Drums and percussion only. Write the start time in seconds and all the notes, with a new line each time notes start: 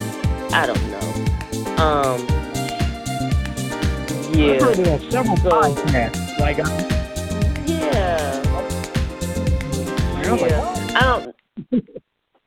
0.12 closed hi-hat, tambourine, shaker
0.24 kick, closed hi-hat, tambourine, shaker
0.38 closed hi-hat, tambourine
0.49 open hi-hat, tambourine, shaker
0.64 finger snap, closed hi-hat, tambourine, shaker
0.75 kick, snare, closed hi-hat, tambourine, shaker
0.89 closed hi-hat, tambourine
1.01 open hi-hat, tambourine, shaker
1.15 closed hi-hat, tambourine, shaker
1.26 kick, closed hi-hat, tambourine, shaker
1.41 finger snap, closed hi-hat, tambourine
1.52 open hi-hat, tambourine, shaker
1.66 closed hi-hat, tambourine, shaker
1.78 kick, snare, closed hi-hat, tambourine, shaker
1.92 closed hi-hat, tambourine
2.03 finger snap, open hi-hat, tambourine, shaker
2.17 closed hi-hat, tambourine, shaker
2.29 kick, closed hi-hat, tambourine, shaker
2.43 closed hi-hat, tambourine
2.54 open hi-hat, tambourine, shaker
2.69 finger snap, closed hi-hat, tambourine, shaker
2.80 kick, snare, closed hi-hat, tambourine, shaker
2.94 closed hi-hat, tambourine
3.06 open hi-hat, tambourine, shaker
3.20 closed hi-hat, tambourine, shaker
3.31 kick, closed hi-hat, tambourine, shaker
3.45 finger snap, closed hi-hat, tambourine
3.57 open hi-hat, tambourine, shaker
3.71 closed hi-hat, tambourine, shaker
3.83 kick, snare, closed hi-hat, tambourine, shaker
3.97 closed hi-hat, tambourine
4.08 finger snap, open hi-hat, tambourine, shaker
4.22 closed hi-hat, tambourine, shaker
4.33 kick, closed hi-hat, tambourine, shaker
4.47 closed hi-hat, tambourine
4.59 open hi-hat, tambourine, shaker
4.73 finger snap, closed hi-hat, tambourine, shaker
4.85 kick, snare, closed hi-hat, tambourine, shaker
4.99 closed hi-hat, tambourine
5.11 open hi-hat, tambourine, shaker
5.25 closed hi-hat, tambourine, shaker
5.36 kick, closed hi-hat, tambourine, shaker
5.51 finger snap, closed hi-hat, tambourine
5.62 open hi-hat, tambourine, shaker
5.76 closed hi-hat, tambourine, shaker
5.88 kick, snare, closed hi-hat, tambourine, shaker
6.02 closed hi-hat, tambourine
6.14 finger snap, open hi-hat, tambourine, shaker
6.28 closed hi-hat, tambourine, shaker
6.39 kick, closed hi-hat, tambourine, shaker
6.54 closed hi-hat, tambourine
6.65 open hi-hat, tambourine, shaker
6.79 finger snap, closed hi-hat, tambourine, shaker
6.90 kick, snare, closed hi-hat, tambourine, shaker
7.04 closed hi-hat, tambourine
7.16 open hi-hat, tambourine, shaker
7.30 closed hi-hat, tambourine, shaker
7.41 kick, closed hi-hat, tambourine, shaker
7.55 finger snap, closed hi-hat, tambourine
7.67 open hi-hat, tambourine, shaker
7.81 closed hi-hat, tambourine, shaker
7.93 kick, snare, closed hi-hat, tambourine, shaker
8.07 closed hi-hat, tambourine
8.18 finger snap, open hi-hat, tambourine, shaker
8.33 closed hi-hat, tambourine, shaker
8.44 kick, closed hi-hat, tambourine, shaker
8.58 closed hi-hat, tambourine
8.70 open hi-hat, tambourine, shaker
8.84 finger snap, closed hi-hat, shaker
8.95 kick, snare, closed hi-hat, tambourine, shaker
9.09 closed hi-hat, tambourine
9.21 open hi-hat, tambourine, shaker
9.35 closed hi-hat, tambourine, shaker
9.47 kick, closed hi-hat, tambourine, shaker
9.61 finger snap, closed hi-hat, tambourine
9.72 open hi-hat, tambourine, shaker
9.86 closed hi-hat, tambourine, shaker
9.98 kick, snare, closed hi-hat, tambourine, shaker
10.12 closed hi-hat, tambourine
10.24 finger snap, open hi-hat, tambourine, shaker
10.38 closed hi-hat, tambourine, shaker
10.49 kick, closed hi-hat, crash, tambourine, shaker
10.63 closed hi-hat, tambourine
10.75 open hi-hat, tambourine, shaker
10.89 finger snap, closed hi-hat, tambourine, shaker
11.00 kick, snare, closed hi-hat, tambourine, shaker
11.15 closed hi-hat, tambourine